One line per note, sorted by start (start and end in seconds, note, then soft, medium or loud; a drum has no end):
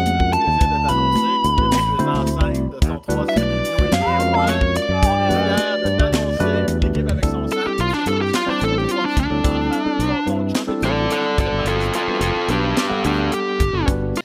0.00 0.36 F2 medium
0.00 0.14 G#3 medium
0.00 0.14 C#4 medium
0.00 0.14 F#4 medium
0.00 0.14 G#4 medium
0.00 0.15 C5 medium
0.00 0.33 F#5 medium
0.06 closed hi-hat medium
0.06 high conga medium
0.19 0.43 G#3 medium
0.19 0.44 C#4 medium
0.19 0.43 F4 medium
0.19 0.44 F#4 medium
0.19 0.44 A#4 medium
0.19 kick medium
0.33 0.90 A5 loud
0.33 closed hi-hat medium
0.33 muted conga soft
0.47 0.59 D#2 medium
0.47 0.55 A#4 soft
0.61 0.91 D2 medium
0.61 kick loud
0.61 closed hi-hat medium
0.61 muted conga soft
0.88 1.13 C2 medium
0.88 1.48 A3 medium
0.88 1.48 C4 medium
0.88 1.48 E4 medium
0.88 1.48 F#4 medium
0.88 1.49 B4 loud
0.88 2.50 B5 medium
0.88 closed hi-hat medium
0.88 muted conga soft
1.16 closed hi-hat medium
1.16 high conga medium
1.44 1.56 D2 medium
1.44 closed hi-hat medium
1.57 1.93 A1 medium
1.57 1.69 A3 medium
1.57 1.70 C4 medium
1.57 1.69 E4 medium
1.57 1.70 F#4 medium
1.57 1.70 B4 loud
1.57 kick medium
1.71 snare loud
1.71 closed hi-hat medium
1.71 muted conga soft
1.71 low conga medium
1.99 2.15 D3 medium
1.99 2.35 A3 loud
1.99 2.35 C4 medium
1.99 2.35 E4 loud
1.99 2.35 F#4 loud
1.99 2.35 C5 loud
1.99 closed hi-hat medium
1.99 high conga medium
2.14 2.54 D2 medium
2.14 snare soft
2.26 closed hi-hat medium
2.26 high conga medium
2.40 2.64 A3 medium
2.40 2.64 C4 medium
2.40 2.64 E4 medium
2.40 2.64 F#4 medium
2.40 2.65 D5 medium
2.40 kick medium
2.54 2.66 C2 medium
2.54 closed hi-hat medium
2.54 muted conga soft
2.69 2.75 F#4 soft
2.69 2.76 B4 soft
2.69 muted fingered electric bass stroke soft
2.82 2.94 E2 loud
2.82 kick loud
2.82 closed hi-hat medium
2.82 muted conga soft
3.08 3.21 D2 medium
3.08 3.68 G3 loud
3.08 3.69 D4 loud
3.08 3.69 E4 medium
3.08 3.69 F#4 medium
3.08 3.69 B4 loud
3.08 closed hi-hat medium
3.08 muted conga soft
3.29 3.36 E5 medium
3.36 3.60 B1 medium
3.36 3.94 D5 medium
3.36 closed hi-hat medium
3.36 high conga medium
3.65 closed hi-hat medium
3.78 3.90 D2 medium
3.78 3.90 G3 medium
3.78 3.90 D4 medium
3.78 3.90 E4 medium
3.78 3.91 F#4 medium
3.78 3.90 B4 medium
3.78 kick medium
3.92 4.04 F#2 loud
3.92 3.99 F#4 soft
3.92 3.99 A#4 soft
3.92 4.32 F5 loud
3.92 snare loud
3.92 closed hi-hat medium
3.92 muted conga soft
3.92 high conga medium
4.07 4.77 F2 medium
4.18 4.55 G#3 loud
4.18 4.55 C#4 medium
4.18 4.55 F4 medium
4.18 4.55 F#4 medium
4.18 4.55 A#4 loud
4.18 closed hi-hat medium
4.35 4.49 F5 medium
4.47 4.74 C#5 medium
4.47 closed hi-hat medium
4.47 high conga medium
4.60 4.85 G#3 medium
4.60 4.85 C#4 medium
4.60 4.85 F4 medium
4.60 4.85 F#4 medium
4.60 4.85 A#4 medium
4.60 kick medium
4.75 6.65 D5 medium
4.75 closed hi-hat medium
4.75 muted conga soft
4.87 5.01 F#2 medium
4.87 4.95 F#4 soft
4.87 4.95 A#4 soft
5.02 5.32 G2 loud
5.02 kick loud
5.02 closed hi-hat medium
5.02 muted conga soft
5.28 5.54 F#2 medium
5.28 5.89 A3 medium
5.28 5.89 D4 medium
5.28 5.89 F#4 medium
5.28 5.89 G4 medium
5.28 5.89 B4 medium
5.28 closed hi-hat medium
5.28 muted conga soft
5.57 closed hi-hat medium
5.57 high conga medium
5.85 5.97 G2 medium
5.85 closed hi-hat soft
5.98 6.35 D2 medium
5.98 6.10 A3 medium
5.98 6.10 D4 medium
5.98 6.10 F#4 medium
5.98 6.11 G4 medium
5.98 6.11 D5 medium
5.98 kick medium
6.13 6.20 G4 soft
6.13 6.20 D5 soft
6.13 snare loud
6.13 closed hi-hat medium
6.13 muted conga soft
6.13 low conga medium
6.39 6.66 F#2 medium
6.39 6.76 A3 loud
6.39 6.76 D4 loud
6.39 6.76 F#4 loud
6.39 6.76 G4 medium
6.39 6.76 B4 loud
6.39 closed hi-hat soft
6.39 low conga medium
6.68 6.93 E2 medium
6.68 closed hi-hat medium
6.68 high conga medium
6.82 7.06 A3 medium
6.82 7.06 D4 medium
6.82 7.07 F#4 medium
6.82 7.07 G4 medium
6.82 7.07 B4 medium
6.82 kick medium
6.95 7.21 D2 medium
6.95 high tom medium
6.95 muted conga soft
7.09 7.16 G4 soft
7.09 7.17 B4 soft
7.09 floor tom medium
7.22 7.47 D2 medium
7.22 7.59 G3 loud
7.22 7.59 C4 medium
7.22 7.59 D4 medium
7.22 7.59 E4 medium
7.22 7.59 A4 loud
7.22 kick loud
7.22 closed hi-hat medium
7.51 7.66 A4 medium
7.51 closed hi-hat medium
7.64 7.77 G3 medium
7.64 7.77 C4 medium
7.64 7.77 D4 medium
7.64 7.77 E4 medium
7.64 7.79 G4 medium
7.64 7.77 A4 medium
7.64 muted fingered electric bass stroke soft
7.78 7.91 C2 medium
7.78 7.85 E4 soft
7.78 7.94 F4 medium
7.78 closed hi-hat medium
7.93 8.07 D4 medium
7.93 snare soft
8.06 8.30 G2 medium
8.06 8.42 G3 medium
8.06 8.42 C4 medium
8.06 8.42 D4 medium
8.06 8.42 E4 medium
8.06 8.43 G4 medium
8.06 8.21 A4 medium
8.06 closed hi-hat medium
8.22 8.34 G4 medium
8.33 8.48 F4 medium
8.33 snare medium
8.33 closed hi-hat medium
8.46 9.19 G3 medium
8.46 9.19 C4 medium
8.46 9.19 D4 medium
8.46 8.62 D4 medium
8.46 9.19 E4 medium
8.46 9.19 C5 loud
8.46 muted fingered electric bass stroke soft
8.61 8.85 A1 medium
8.61 8.78 A4 medium
8.61 closed hi-hat medium
8.78 8.91 G4 medium
8.89 9.04 F4 medium
8.89 closed hi-hat medium
9.05 9.18 D4 medium
9.17 9.29 D2 medium
9.17 10.26 D4 medium
9.17 kick medium
9.17 closed hi-hat medium
9.29 9.43 D2 medium
9.29 9.42 G3 medium
9.29 9.42 C4 medium
9.29 9.42 D4 medium
9.29 9.43 E4 medium
9.29 9.43 A4 medium
9.44 9.68 D2 medium
9.44 9.80 G3 medium
9.44 9.80 C4 medium
9.44 9.80 D4 medium
9.44 9.80 E4 medium
9.44 9.81 A4 medium
9.44 kick medium
9.44 closed hi-hat medium
9.73 closed hi-hat medium
9.84 9.97 G3 medium
9.84 9.98 C4 medium
9.84 9.98 D4 medium
9.84 9.97 E4 medium
9.84 9.98 A4 medium
9.84 muted fingered electric bass stroke soft
9.99 10.12 C2 medium
9.99 10.06 E4 soft
9.99 10.07 F#4 soft
9.99 closed hi-hat medium
10.14 muted fingered electric bass stroke soft
10.26 10.51 G2 medium
10.26 10.63 G3 medium
10.26 10.63 C4 medium
10.26 10.63 D4 medium
10.26 10.63 E4 medium
10.26 10.63 B4 medium
10.26 closed hi-hat soft
10.55 snare loud
10.55 closed hi-hat medium
10.67 11.37 G3 medium
10.67 11.38 C4 medium
10.67 11.37 D4 medium
10.67 11.38 E4 medium
10.67 11.37 A4 loud
10.67 muted fingered electric bass stroke soft
10.82 11.06 A1 medium
10.82 11.11 A4 medium
10.82 11.11 D5 medium
10.82 closed hi-hat medium
11.10 11.37 A4 medium
11.10 11.39 D5 medium
11.10 closed hi-hat medium
11.37 11.50 G1 medium
11.37 11.98 G3 medium
11.37 11.98 B3 medium
11.37 11.98 D4 medium
11.37 11.98 F#4 medium
11.37 11.98 A4 medium
11.37 11.65 A4 medium
11.37 11.67 D5 medium
11.37 kick loud
11.37 closed hi-hat medium
11.53 11.64 G1 medium
11.65 11.89 G1 medium
11.65 11.93 F4 medium
11.65 11.94 A4 medium
11.65 closed hi-hat medium
11.94 12.21 F4 medium
11.94 12.21 A4 medium
11.94 closed hi-hat medium
12.08 12.20 G3 medium
12.08 12.20 B3 medium
12.08 12.20 D4 medium
12.08 12.20 F#4 medium
12.08 12.20 B4 medium
12.08 muted fingered electric bass stroke soft
12.21 12.33 F#1 medium
12.21 12.48 F4 medium
12.21 12.49 A4 medium
12.21 closed hi-hat medium
12.36 muted fingered electric bass stroke soft
12.48 12.72 B1 medium
12.48 12.85 G3 medium
12.48 12.85 B3 medium
12.48 12.85 D4 medium
12.48 12.76 D4 medium
12.48 12.86 F#4 medium
12.48 12.77 G4 medium
12.48 12.86 B4 medium
12.48 closed hi-hat medium
12.77 13.04 D4 medium
12.77 13.05 G4 medium
12.77 snare loud
12.77 closed hi-hat medium
12.90 13.62 G3 loud
12.90 13.62 B3 medium
12.90 13.62 D4 medium
12.90 13.62 A4 loud
12.90 13.62 F#5 medium
12.90 muted fingered electric bass stroke soft
13.04 13.28 D2 medium
13.04 13.31 D4 medium
13.04 13.32 G4 medium
13.04 closed hi-hat medium
13.32 13.87 G4 medium
13.32 closed hi-hat medium
13.60 13.72 G1 medium
13.60 kick medium
13.60 closed hi-hat medium
13.73 13.85 G1 medium
13.73 13.85 G3 medium
13.73 13.85 B3 medium
13.73 13.85 D4 medium
13.73 13.85 F#4 medium
13.73 13.86 A4 medium
13.86 14.11 G1 medium
13.86 14.21 G3 medium
13.86 14.21 B3 medium
13.86 14.21 D4 medium
13.86 14.21 F#4 medium
13.86 14.21 B4 loud
13.86 kick loud
13.86 closed hi-hat medium
14.16 14.21 G4 loud
14.16 closed hi-hat medium